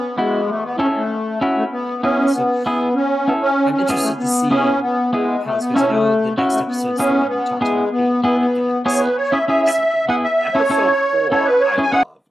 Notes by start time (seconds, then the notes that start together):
Already playing: B3
0.18 G#3 B3 E4 F#4
0.48 A3
0.64 B3
0.78 C#4 E4 A4
0.96 A3
1.41 C#4 E4 F#4
1.56 A3
1.72 B3
2.03 B3 C#4 E4 G#4
2.33 B3
2.65 B3 E4 G#4
2.95 C#4
3.25 B3 C#4 E4 A4
3.41 C#4
3.72 C#4
3.87 B3 C#4 E4 G#4
4.02 A3
4.18 B3
4.49 B3 C#4 E4 G#4
4.81 B3
5.12 G#3 B3 E4 G#4
5.44 A3
5.59 B3
5.74 C#4 E4 A4
5.89 A3
6.38 C#4 E4 F#4
6.52 A3
6.67 B3
6.97 B3 C#4 E4 G#4
7.28 B3
7.60 G#3 B3 E4 G#4
7.92 B3
8.22 B3 E4 G#4
8.38 B3
8.86 B3 E4 G#4 C#5
9.01 B4
9.17 C#5
9.31 C#4 E4 G#4 E5
9.46 C#4 E4 G#4 E5
9.62 E5
10.08 B3 E4 G#4 F#5
10.24 E5
10.54 C#4 E4 A4 C#5
10.70 C#4 E4 A4
11.30 C#4 E4 A4 C#5
11.45 B4
11.61 C#5
11.78 C#4 E4 G#4
11.82 G#5
11.91 C#4 E4 G#4 F#5